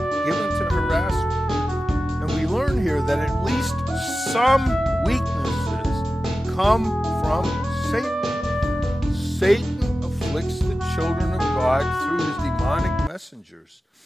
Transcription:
Already playing: muted trumpet D5
0.11 grand piano D4, snare, closed hi-hat
0.31 grand piano D4, snare, closed hi-hat
0.50 fingered electric bass E1, closed hi-hat
0.70 fingered electric bass E1, grand piano F#4, muted trumpet B4, kick, closed hi-hat
0.90 fingered electric bass E1, grand piano D4, kick, snare, closed hi-hat
1.09 fingered electric bass E1, grand piano F#4, muted trumpet A4, kick, closed hi-hat
1.30 snare, closed hi-hat
1.48 grand piano D4, muted trumpet G#4, snare, closed hi-hat
1.69 muted trumpet F#4, grand piano F#4, closed hi-hat
1.89 fingered electric bass E1, grand piano D4, kick, closed hi-hat
2.09 closed hi-hat
2.28 grand piano E4, snare, closed hi-hat
2.48 grand piano F#4, closed hi-hat
2.68 fingered electric bass E1, grand piano F#4, kick, closed hi-hat
2.88 fingered electric bass E1, muted trumpet A4, closed hi-hat
3.08 grand piano E4, closed hi-hat
3.28 fingered electric bass E1, grand piano E4, kick, closed hi-hat
3.47 grand piano C#4, muted trumpet B4, snare, closed hi-hat
3.67 muted trumpet C#5, closed hi-hat
3.87 grand piano E4, muted trumpet F#5, closed hi-hat
4.07 grand piano C#4, closed hi-hat
4.26 grand piano C#4, snare, closed hi-hat
4.46 fingered electric bass E1, closed hi-hat
4.66 fingered electric bass E1, grand piano E4, muted trumpet E5, kick, closed hi-hat
4.86 fingered electric bass E1, grand piano C#4, kick, closed hi-hat
5.05 fingered electric bass E1, grand piano E4, muted trumpet C#5, kick, closed hi-hat
5.25 snare, closed hi-hat
5.45 grand piano C#4, muted trumpet B4, snare, closed hi-hat
5.65 grand piano E4, muted trumpet A4, snare, closed hi-hat
5.84 fingered electric bass E1, grand piano C#4, kick, closed hi-hat
6.04 closed hi-hat
6.24 grand piano E4, snare, closed hi-hat
6.44 grand piano F#4, closed hi-hat
6.64 fingered electric bass E1, grand piano F#4, kick, closed hi-hat
6.83 fingered electric bass E1, muted trumpet G#4, closed hi-hat
7.04 grand piano E4, closed hi-hat
7.24 fingered electric bass E1, grand piano E4, kick, snare, closed hi-hat
7.43 grand piano C#4, muted trumpet B4, snare, closed hi-hat
7.64 muted trumpet C#5, closed hi-hat
7.83 grand piano D4, closed hi-hat
8.03 grand piano B3, muted trumpet D5, closed hi-hat
8.23 grand piano B3, snare, closed hi-hat
8.43 fingered electric bass E1, muted trumpet D5, snare, closed hi-hat
8.62 fingered electric bass E1, grand piano D4, kick, closed hi-hat
8.82 fingered electric bass E1, grand piano B3, kick, snare, closed hi-hat
9.02 fingered electric bass E1, grand piano D4, kick, closed hi-hat
9.22 closed hi-hat
9.42 grand piano B3, snare, closed hi-hat
9.62 grand piano D4, snare, closed hi-hat
9.82 fingered electric bass E1, grand piano B3, kick, closed hi-hat
10.02 closed hi-hat
10.21 grand piano E4, snare, closed hi-hat
10.41 grand piano F#4, closed hi-hat
10.61 fingered electric bass E1, grand piano F#4, kick, closed hi-hat
10.80 fingered electric bass E1, muted trumpet F#4, closed hi-hat
11.00 grand piano E4, closed hi-hat
11.20 fingered electric bass E1, grand piano E4, kick, closed hi-hat
11.38 grand piano D4, muted trumpet G#4, snare, closed hi-hat
11.59 muted trumpet A4, closed hi-hat
11.69 muted trumpet F#4
11.80 muted trumpet F#4, grand piano F#4, snare, closed hi-hat
11.99 grand piano D4, closed hi-hat
12.19 grand piano D4, snare, closed hi-hat
12.39 fingered electric bass E1, muted trumpet E4, closed hi-hat
12.58 fingered electric bass E1, grand piano E4, kick, closed hi-hat
12.79 fingered electric bass E1, grand piano C#4, kick, snare, closed hi-hat
12.99 fingered electric bass E1, grand piano D4, kick, closed hi-hat

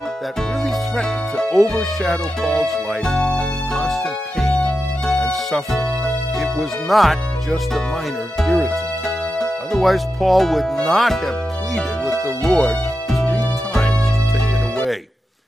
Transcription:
0.05 cavaquinho G#4 B4 E5
0.36 upright bass A1, cavaquinho E4 A4 C#5 E5, violin section F#5
0.71 cavaquinho A4 C#5 E5
1.02 cavaquinho E4 A4 C#5 E5
1.37 cavaquinho A4 C#5 E5, violin section E5
1.67 upright bass E2, cavaquinho E4 A4 C#5, violin section D#5
2.01 violin section C#5
2.29 violin section E5 F#5
2.37 cavaquinho E4 A4 C#5 E5
2.72 cavaquinho A4 C#5 E5
3.01 upright bass F#1, cavaquinho F#4 A4 C#5, violin section A5
3.05 cavaquinho F#5
3.39 cavaquinho A4 C#5 F#5
3.70 cavaquinho F#4 A4 C#5 F#5
4.01 cavaquinho F#5, violin section G#5
4.05 cavaquinho A4 C#5
4.32 violin section F#5
4.37 upright bass C#2, cavaquinho F#4 A4 C#5 F#5
4.67 violin section E5
4.98 violin section F#5
5.02 cavaquinho F#4 A4 C#5 F#5
5.38 cavaquinho A4 C#5 F#5
5.65 upright bass B1, cavaquinho F#4 A4 B4, violin section E5
5.70 cavaquinho E5
6.03 cavaquinho A4 B4 E5
6.34 cavaquinho F#4 A4 B4 E5
6.68 violin section D#5, cavaquinho E5
6.72 cavaquinho A4 B4
6.96 violin section D#5
7.01 upright bass B1, cavaquinho F#4 A4 B4 D#5, violin section C#5
7.36 violin section B4
7.70 cavaquinho F#4 A4 B4 D#5
8.02 violin section E5
8.07 cavaquinho A4 B4
8.38 upright bass E2, cavaquinho E4 G#4 B4 E5
8.71 cavaquinho G#4 B4 E5
9.03 cavaquinho E4 G#4 B4 E5
9.41 cavaquinho G#4 B4 E5
9.70 upright bass B1, cavaquinho E4 G#4 B4 E5
10.39 cavaquinho E4 G#4 B4 E5
10.77 cavaquinho G#4 B4 E5, violin section C#5
11.09 upright bass E2, cavaquinho E4 G4 B4 E5, violin section B4
11.53 violin section D5
11.76 cavaquinho E4 G4 B4 E5
11.99 violin section E5
12.12 cavaquinho G4 B4 E5
12.43 upright bass B1, cavaquinho E4 G4 B4 E5, violin section F#5
12.87 violin section E5
13.08 upright bass B1, cavaquinho E4 G4 B4 E5
13.25 violin section E5
13.30 violin section D5
13.74 upright bass A1, cavaquinho G4 A4 C#5 E5, violin section C#5
14.11 violin section E5
14.39 cavaquinho G4 A4 C#5 E5
14.76 cavaquinho A4 E5, violin section D5

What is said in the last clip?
that really threatened to overshadow Paul's life with constant pain and suffering. It was not just a minor irritant. Otherwise, Paul would not have pleaded with the Lord three times to take it away.